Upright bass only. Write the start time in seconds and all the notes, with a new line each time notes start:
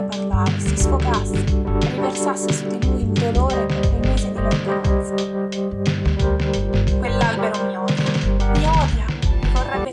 0.32 G2
0.66 D2
0.81 D2
1.15 G1
1.33 G1
1.67 G1
3.01 G2
3.35 D2
3.51 D2
3.84 G1
4.03 G1
4.37 G1
5.71 G2
6.05 D2
6.20 D2
6.54 G1
6.73 G1
7.06 G1
8.22 G1
8.75 D2
8.90 A#1
9.23 G1
9.43 G1
9.76 D2